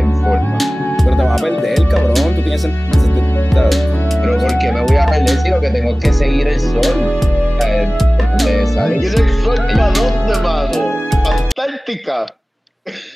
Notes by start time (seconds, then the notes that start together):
Already playing: D2 D3 F#3 A3 C#4 F#4
0.22 F#5
0.38 A2 D3 A3 C#4
0.42 F#4 G#5
0.60 snare, closed hi-hat
0.76 C#3 D3 A3
0.81 F#4
0.99 D2, kick, closed hi-hat
1.20 F#5
1.38 D5, closed hi-hat
1.76 D2, kick, closed hi-hat
1.96 cross-stick
2.15 snare, closed hi-hat
2.91 D2 D3 A3 C#4, kick, closed hi-hat
2.96 F#4
3.35 C#5
3.50 D2 D3 A3 C#4, kick
3.54 A4 C#5
3.72 D5, snare, closed hi-hat
3.89 D3 A3 C#4
3.93 E4 E5
4.11 closed hi-hat
4.31 F#5
4.49 F#5, closed hi-hat
4.70 A5
4.88 D2, kick, closed hi-hat
5.08 F#5, cross-stick
5.27 snare, closed hi-hat
6.03 E1 E3 B3 D4 G#4, kick, closed hi-hat
6.07 G#4
6.61 E3 B3 D4
6.66 F#4
6.83 D5, snare, closed hi-hat
7.00 E3 B3 D4
7.05 G#4
7.22 E1, kick, closed hi-hat
7.61 E5, closed hi-hat
8.00 A#1, kick, closed hi-hat
8.20 F#5, cross-stick
8.36 A#2 D3 A#3 D4 A4, snare, closed hi-hat
8.41 A4 D5
8.78 F3
8.98 A#1
9.15 E1 C#3 A3 C#4 G#4, kick, closed hi-hat
9.19 G#4
9.58 F#5
9.73 E1 A3 C#4, kick
9.77 F#4 G#5
9.95 E5, snare, closed hi-hat
10.12 A3 C#4
10.16 G#4
10.34 closed hi-hat
10.70 E3 B3 D4 G#5, closed hi-hat
10.75 G#4 G#5
11.11 E1 A4 F#5, kick, closed hi-hat
11.25 closed hi-hat
11.31 B4 G#5, cross-stick
11.38 closed hi-hat